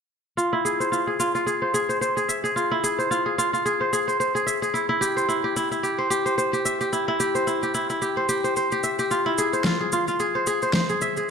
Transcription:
0.37 F4, shaker
0.53 E4
0.65 G#4, shaker
0.80 C5, shaker
0.92 F4, shaker
1.07 G#4
1.20 F4, shaker
1.35 F4, shaker
1.46 G#4, shaker
1.62 C5
1.74 G#4, shaker
1.89 C5, shaker
2.01 C5, shaker
2.17 G#4, shaker
2.29 E5, shaker
2.44 G#4, shaker
2.56 F4, shaker
2.71 E4
2.84 G#4, shaker
2.99 C5, shaker
3.11 F4, shaker
3.26 G#4
3.38 F4, shaker
3.53 F4, shaker
3.66 G#4, shaker
3.81 C5
3.93 G#4, shaker
4.08 C5, shaker
4.20 C5, shaker
4.35 G#4, shaker
4.46 E5, shaker
4.62 G#4, shaker
4.74 E4, shaker
4.89 E4
5.01 G4, shaker
5.17 C5, shaker
5.29 E4, shaker
5.44 G4
5.56 E4, shaker
5.71 E4, shaker
5.83 G4, shaker
5.98 C5
6.10 G4, shaker
6.26 C5, shaker
6.38 C5, shaker
6.53 G4, shaker
6.65 E5, shaker
6.81 G4, shaker
6.93 E4, shaker
7.08 E4
7.20 G4, shaker
7.35 C5, shaker
7.47 E4, shaker
7.63 G4, shaker
7.74 E4, shaker
7.90 E4, shaker
8.02 G4, shaker
8.17 C5
8.29 G4, shaker
8.44 C5, shaker
8.57 C5, shaker
8.72 G4, shaker
8.84 E5, shaker
8.99 G4, shaker
9.11 F4, shaker
9.26 E4
9.38 G#4, shaker
9.53 C5, shaker
9.64 F4, snare, shaker
9.81 G#4
9.92 F4, shaker
10.08 F4, shaker
10.20 G#4, shaker
10.35 C5
10.47 G#4, shaker
10.62 C5, shaker
10.73 C5, snare, shaker
10.89 G#4, shaker
11.01 E5, shaker
11.17 G#4, shaker

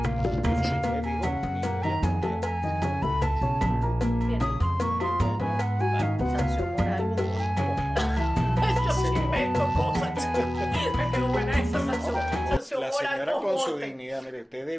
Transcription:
Already playing: A#1 A#2 A#3 A#4
0.04 F5, high bongo, low conga, high timbale, long guiro, claves, maracas
0.18 low conga
0.24 D3 D4 F4, high bongo, maracas
0.31 low conga
0.38 low bongo
0.43 D#2 A#2 A#3 A#4 F5, low conga, high timbale, low timbale, short guiro, claves, maracas
0.52 low bongo
0.58 low conga
0.64 low bongo, short guiro, maracas
0.71 low conga
0.83 A#2 A#3 A#4, cowbell, high conga, low agogo, maracas
1.03 G#5, high conga, low agogo, maracas
1.23 C#3 C#4 C#5 F#5, cowbell, high conga, low timbale, low agogo, claves, maracas
1.43 F#2, cowbell, high conga, maracas
1.63 A#2 A#3 A#4, cowbell, high conga, low agogo, maracas
1.83 D#3 D#4 D#5 A#5, high conga, low agogo, claves, maracas
2.02 F2 G#5, cowbell, high conga, low timbale, maracas
2.23 A3 A4 A5, cowbell, high conga, low agogo, maracas
2.42 G#5, cowbell, high conga, low agogo, claves, maracas
2.62 D#3 D#4 D#5, high conga, maracas
2.82 C#3 C#4 C#5, cowbell, high conga, low timbale, low agogo, maracas
3.02 C#2 A2 A3 A4 B5, maracas
3.22 A5, cowbell, high conga, low conga, low agogo, claves, maracas
3.41 B1 C#3 C#4 C#5, high conga, maracas
3.61 A#1, cowbell, high conga, low timbale, low agogo, claves, maracas
3.82 A#3 A#4 A#5, high conga, maracas
4.01 A#2 A#3 A#4, cowbell, high conga, low agogo, maracas
4.21 high conga, low agogo, maracas
4.40 C#3 C#4 C#5 D#6, cowbell, high conga, low timbale, low agogo, claves, maracas
4.60 F2 C6, cowbell, high conga, maracas
4.80 A#2 A#3 A#4 C#6, cowbell, high conga, low agogo, maracas
5.00 F3 F4 F5 C6, high conga, low agogo, claves, maracas
5.20 G#2 A#5, cowbell, high conga, low timbale, maracas
5.40 B3 B4 G#5 B5, cowbell, high conga, low agogo, maracas
5.59 F#5, cowbell, high conga, low agogo, claves, maracas
5.80 F#3 F#4 F#5 G#5, high conga, maracas
5.99 D#3 D#4 D#5 F5, cowbell, high conga, low timbale, low agogo, maracas
6.19 C#2 B2 B3 B4 F#5, maracas
6.38 F5, cowbell, high conga, low conga, low agogo, claves, maracas
6.58 F2 F3 F4 F5, high conga, maracas
6.78 F#2, cowbell, high conga, low timbale, low agogo, claves, maracas
6.97 A3 A4 A5, high conga, maracas
7.17 A2 A3 A4, cowbell, high conga, low agogo, long guiro, maracas
7.37 G#5, high conga, low agogo, maracas
7.57 C#3 C#4 C#5, cowbell, high conga, low timbale, low agogo, short guiro, claves, maracas
7.77 C#2, cowbell, high conga, short guiro, maracas
7.96 A2 A3 A4 F#5, cowbell, high conga, low agogo, long guiro, maracas
8.16 E3 E4 E5 A5, high conga, low agogo, claves, maracas
8.36 B1, cowbell, high conga, low timbale, short guiro, maracas
8.56 B3 B4 A5 B5, cowbell, high conga, low agogo, short guiro, maracas
8.76 B5, cowbell, high conga, low agogo, long guiro, claves, maracas
8.96 F#3 F#4 F#5, high conga, maracas
9.15 D#3 D#4 D#5, cowbell, high conga, low timbale, low agogo, short guiro, maracas
9.36 F#2 B2 B3 B4 A5, short guiro, maracas
9.55 cowbell, high conga, low conga, low agogo, long guiro, claves, maracas
9.75 F2 D#3 D#4 D#5, high conga, low conga, maracas
9.95 E2 F#5, cowbell, high conga, low timbale, low agogo, short guiro, claves, maracas
10.15 B3 B4 G#5 B5, high conga, short guiro, maracas
10.34 B2 B3 B4, cowbell, high conga, low agogo, long guiro, maracas
10.55 G#5, high conga, low agogo, maracas
10.74 E3 E4 E5 B5, cowbell, high conga, low timbale, low agogo, short guiro, claves, maracas
10.94 B1, cowbell, high conga, short guiro, maracas
11.13 B2 B3 B4, cowbell, high conga, low agogo, long guiro, maracas
11.33 G#3 G#4 G#5, high conga, low agogo, claves, maracas
11.53 D#2, cowbell, high conga, low timbale, short guiro, maracas
11.73 C#4 C#5 C#6, cowbell, high conga, low agogo, short guiro, maracas
11.92 cowbell, high conga, low agogo, long guiro, claves, maracas
12.13 A#3 A#4 G5 A#5, high conga, maracas
12.32 F#3 F#4 F#5 G#5, cowbell, high conga, low timbale, low agogo, short guiro, maracas
12.51 G#1 C3 C4 C5, short guiro, maracas

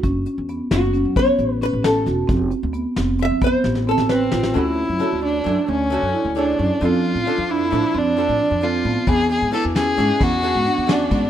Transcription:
0.03 F#1 C#4, kick, closed hi-hat
0.26 closed hi-hat
0.38 E2
0.49 B3, closed hi-hat
0.71 F#1 C#4 F#4, snare, closed hi-hat
0.94 C#4, closed hi-hat
1.05 F#2
1.16 B3 C#5, kick, closed hi-hat
1.39 A1, closed hi-hat
1.61 C#4 B4, snare, closed hi-hat
1.73 A1
1.83 C#4 A4, snare, closed hi-hat
2.06 E1 F#4, snare, closed hi-hat
2.28 F1 C4, kick, closed hi-hat
2.51 closed hi-hat
2.63 D2
2.73 B3, closed hi-hat
2.96 F1 C4, snare, closed hi-hat
3.19 C4 E5, closed hi-hat
3.31 F2
3.41 B3 C5, kick, closed hi-hat
3.64 A1, snare
3.75 snare
3.87 C4 A4
3.98 A1, snare
4.09 C4 B4, snare
4.32 A1 F4, snare
4.43 snare
4.54 D2 D3 A3 C#4 E4 F#4
4.89 F#2
4.99 D3 A3 C#4 F#4 A4
5.12 D2
5.23 D4
5.44 F#2 D3 A3 C#4 D4 E4
5.68 D2 C#4
5.90 D3 A3 C#4 F#4
6.02 F#2
6.13 E4
6.25 D2
6.35 D3 A3 D4 G#4 C#5
6.59 F#2 C#4
6.81 F2 F3 C4 D4 F4 A4
7.15 A2
7.25 F3 C4 D4 F4 A4
7.38 F2
7.49 D4 E4
7.71 A2 F3 C4 D4 A4
7.94 F2 C4 D4
8.17 F3 C4 D4 A4
8.29 A2
8.39 D4
8.51 F2
8.61 F3 C4 D4 F4 A4
8.85 A2 B3
9.07 E2 E3 B3 D4 F#4 G#4, kick, ride
9.30 G#4, ride
9.42 G#2
9.51 E3 D4 E4 F#4 A4 B4, ride
9.65 E2
9.75 C#4 G#4, snare, ride
9.97 G#2 E3 C#4 D4 F#4 G#4, ride
10.20 E2 B3 F#4, kick, ride
10.42 E3 D4 F#4 G#4, ride
10.55 G#2
10.66 D4, ride
10.78 E2
10.87 E3 C#4 D4 F#4 G#4, snare, ride
10.92 D4
11.11 G#2 B3, kick, ride

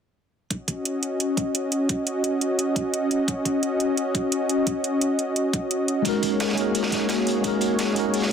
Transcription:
0.50 C#4 F#4 D#5, kick, closed hi-hat
0.68 kick, closed hi-hat
0.85 closed hi-hat
1.03 closed hi-hat
1.20 closed hi-hat
1.37 kick, closed hi-hat
1.55 closed hi-hat
1.72 closed hi-hat
1.89 kick, closed hi-hat
2.07 closed hi-hat
2.24 closed hi-hat
2.41 closed hi-hat
2.59 closed hi-hat
2.76 kick, closed hi-hat
2.94 closed hi-hat
3.11 closed hi-hat
3.28 kick, closed hi-hat
3.45 kick, closed hi-hat
3.63 closed hi-hat
3.80 closed hi-hat
3.97 closed hi-hat
4.15 kick, closed hi-hat
4.32 closed hi-hat
4.49 closed hi-hat
4.67 kick, closed hi-hat
4.84 closed hi-hat
5.01 closed hi-hat
5.19 closed hi-hat
5.36 closed hi-hat
5.53 kick, closed hi-hat
5.71 closed hi-hat
5.88 closed hi-hat
6.02 G#3 A#3 C#4 D#4 F#4 G#4 C#5, kick, closed hi-hat
6.07 F#4 A#4
6.23 kick, closed hi-hat
6.40 snare, closed hi-hat
6.49 snare
6.54 G#3 C#4 D#4, closed hi-hat
6.59 F#4 A#4
6.75 closed hi-hat
6.83 snare
6.92 kick, snare, closed hi-hat
7.09 snare, closed hi-hat
7.27 closed hi-hat
7.41 G#3 C#4 D#4, kick, closed hi-hat
7.46 F#4 A#4
7.61 closed hi-hat
7.79 snare, closed hi-hat
7.93 G#3 C#4 D#4, closed hi-hat
7.98 F#4 A#4
8.14 closed hi-hat, open hi-hat
8.22 snare

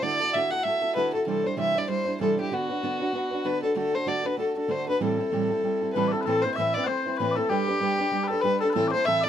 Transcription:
0.02 D3 A3 E4 F#4 A4 D5
0.20 E4 F#4 A4
0.33 D3 A3 E4 F#4 A4 E5
0.50 E4 F#4 A4 F#5
0.63 A3 E4 F#4 E5
0.68 A4
0.82 E4 F#4 A4
0.95 D3 A3 E4 F#4 A4 B4
1.13 E4 F#4 A4
1.26 C3 E3 G3 D4 E4 A4 C5
1.44 G3 D4 E4 C5
1.57 C3 E3 G3 D4 E4 C5 E5
1.75 G3 D4 E4 C5 D5
1.89 G3 D4 E4 C5
2.05 G3 D4 E4 C5
2.20 C3 E3 G3 D4 E4 A4 C5
2.38 G3 D4 E4 G4 C5
2.51 D3 B3 D4 F#4 B4
2.69 D4 F#4 B4
2.83 D3 B3 D4 F#4 B4
3.00 D4 F#4 B4
3.13 B3 D4 F#4 B4
3.31 D4 F#4 B4
3.45 D3 B3 D4 F#4 B4
3.62 D4 F#4 A4 B4
3.75 D3 A3 D4 F#4 A4
3.94 D4 F#4 A4 C5
4.06 D3 A3 D4 F#4 A4 D5
4.24 D4 F#4 A4 B4
4.37 A3 D4 F#4 A4
4.55 D4 F#4 A4
4.68 D3 A3 D4 F#4 A4 C5
4.87 D4 F#4 A4 B4
5.00 A2 E3 G3 C4 E4 A4
5.19 G3 C4 E4 A4
5.32 A2 E3 G3 C4 E4 A4
5.51 G3 C4 E4 A4
5.63 G3 C4 E4 A4
5.81 G3 C4 E4 A4
5.93 A2 E3 G3 C4 E4 B4
5.97 A4
6.08 A4 D5
6.12 G3 C4 E4 A4
6.21 A4 B4
6.26 A2 E3 A3 C4 E4 A4 B4
6.41 E4 B4 C5
6.46 A3 C4
6.54 A2 E3 E5
6.59 A3 C4 E4 B4
6.74 E4 B4 D5
6.79 A3 C4
6.84 A3 C5 F#5
6.89 C4 E4 B4
7.06 A3 C4 E4 B4
7.18 A2 E3 A3 C4 E4 B4
7.31 D5
7.35 A3 C4 E4 A4 B4
7.49 G3 D4 G4 B4
7.68 D4 G4 B4
7.80 G3 D4 G4 B4
7.98 D4 G4 B4
8.12 G3 D4 G4 B4
8.24 B4
8.28 A4 B4
8.32 D4 G4
8.41 G3 D4 G4 B4
8.45 B4
8.60 G4 A4 B4
8.65 D4
8.70 A4 B4
8.75 A2 E3 A3 C4 E4 A4
8.88 C5 D5
8.92 C4 A4 C5
8.96 A3
9.05 A2 E3 A3 C4 E4 A4 E5
9.21 A4 D5
9.25 E4

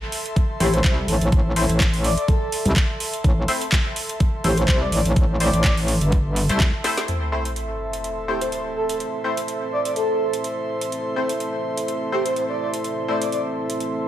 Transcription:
Already playing: A4 E5 A5 C6
0.12 open hi-hat
0.26 closed hi-hat
0.36 kick, closed hi-hat
0.60 A1 A3 C4 E4 G4 C5, open hi-hat
0.74 C5, closed hi-hat
0.84 C2 C5, kick, clap, closed hi-hat
1.08 A1 A4, open hi-hat
1.21 A1 A4, closed hi-hat
1.32 kick, closed hi-hat
1.56 A3 C4 E4 C5, open hi-hat
1.69 A1, closed hi-hat
1.80 kick, clap, closed hi-hat
1.94 open hi-hat
2.04 D5, open hi-hat
2.17 D5, closed hi-hat
2.28 A4, kick, closed hi-hat
2.52 open hi-hat
2.65 C2, closed hi-hat
2.76 kick, clap, closed hi-hat
3.00 open hi-hat
3.13 closed hi-hat
3.24 A1, kick, closed hi-hat
3.48 A3 C4 E4 C5, open hi-hat
3.61 closed hi-hat
3.72 kick, clap, closed hi-hat
3.96 open hi-hat
4.09 closed hi-hat
4.20 kick, closed hi-hat
4.44 A1 A3 C4 E4 G4 C5, open hi-hat
4.57 C5, closed hi-hat
4.68 C2 C5, kick, clap, closed hi-hat
4.81 D5
4.92 A1 D5, open hi-hat
5.05 A1, closed hi-hat
5.16 kick, closed hi-hat
5.40 A3 C4 E4 C5 D5, open hi-hat
5.53 A1 D5, closed hi-hat
5.64 kick, clap, closed hi-hat
5.77 open hi-hat
5.88 open hi-hat
6.01 G1, closed hi-hat
6.12 kick, closed hi-hat
6.36 open hi-hat
6.49 C2 A3 C4 E4 C5, closed hi-hat
6.60 kick, clap, closed hi-hat
6.84 A3 C4 E4 C5, snare, open hi-hat
6.97 snare, closed hi-hat
7.08 A3 C4 E4 A4 C5, closed hi-hat, sub drop
7.17 E5
7.26 C6
7.32 A3 C4 E4 C5
7.42 A5, closed hi-hat
7.56 closed hi-hat
7.93 closed hi-hat
8.04 closed hi-hat
8.28 A3 C4 E4 G4 C5
8.41 C5, closed hi-hat
8.52 C5, closed hi-hat
8.76 A4
8.89 A4, closed hi-hat
9.00 closed hi-hat
9.24 A3 C4 E4 C5
9.37 closed hi-hat
9.48 closed hi-hat
9.72 D5
9.85 D5, closed hi-hat
9.96 A4, closed hi-hat
10.33 closed hi-hat
10.44 closed hi-hat
10.81 closed hi-hat
10.92 closed hi-hat
11.16 A3 C4 E4 C5
11.29 closed hi-hat
11.40 closed hi-hat
11.77 closed hi-hat
11.88 closed hi-hat
12.12 A3 C4 E4 G4 C5
12.26 C5, closed hi-hat
12.36 C5, closed hi-hat
12.50 D5
12.60 D5
12.74 closed hi-hat
12.84 closed hi-hat
13.08 A3 C4 E4 C5 D5
13.22 D5, closed hi-hat
13.32 D5, closed hi-hat
13.70 closed hi-hat
13.80 closed hi-hat

